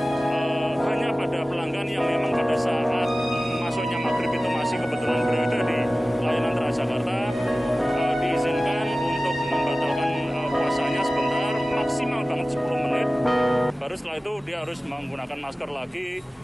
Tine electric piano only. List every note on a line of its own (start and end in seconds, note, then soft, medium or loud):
0.00 0.10 C#3 medium
0.00 0.10 B3 medium
0.00 0.11 E4 medium
0.00 0.13 D#5 loud
0.10 0.65 C#3 medium
0.10 0.65 B3 medium
0.10 0.66 E4 medium
0.10 0.66 D#5 medium
0.78 1.74 C#3 medium
0.78 1.74 B3 medium
0.78 1.75 E4 medium
0.78 1.76 A#4 medium
1.98 2.26 C#3 medium
1.98 2.26 B3 medium
1.98 2.27 E4 medium
1.98 2.27 D#5 medium
2.32 2.74 B2 loud
2.32 2.74 A#3 loud
2.32 2.74 D#4 medium
2.32 2.75 C#5 loud
2.83 3.79 B2 medium
2.83 3.79 A#3 medium
2.83 3.80 D#4 medium
2.83 3.80 F#4 medium
4.04 4.86 B2 medium
4.04 4.86 A#3 medium
4.04 4.86 D#4 medium
4.04 4.87 C#5 medium
5.07 5.48 A#2 medium
5.07 5.48 B2 medium
5.07 5.49 D#4 medium
5.07 5.49 B4 loud
5.58 6.12 B2 medium
5.58 6.13 A#3 medium
5.58 5.65 D4 medium
5.58 6.14 C#5 medium
5.66 6.16 D#4 medium
6.25 7.21 B2 medium
6.25 7.21 A#3 medium
6.25 7.22 D#4 medium
6.25 7.22 C#5 medium
7.45 7.73 B2 medium
7.45 7.73 A#3 medium
7.45 7.74 D#4 medium
7.45 7.74 C#5 medium
7.78 8.20 C#3 medium
7.78 8.20 B3 medium
7.78 8.21 E4 medium
7.78 8.21 D#5 medium
8.30 9.26 C#3 medium
8.30 9.26 B3 medium
8.30 9.27 E4 medium
8.30 9.27 B4 medium
9.50 10.32 C#3 medium
9.50 10.32 B3 medium
9.50 10.32 E4 medium
9.50 10.33 D#5 medium
10.52 10.93 C#3 medium
10.52 10.94 B3 medium
10.52 10.94 E4 medium
10.52 10.94 D#5 medium
11.03 11.57 C#3 medium
11.03 11.58 B3 medium
11.03 11.58 E4 medium
11.03 11.59 D#5 medium
11.70 12.66 C#3 medium
11.70 12.66 B3 medium
11.70 11.79 D#4 soft
11.70 12.67 B4 medium
11.78 12.70 E4 medium
12.57 12.73 D#5 medium
12.75 13.22 F#5 medium
12.90 13.18 C#3 medium
12.90 13.18 B3 medium
12.90 13.19 E4 medium
12.90 13.19 D#5 medium
13.24 13.65 B2 loud
13.24 13.66 B3 loud
13.24 13.66 A#4 loud
13.24 13.67 D#5 loud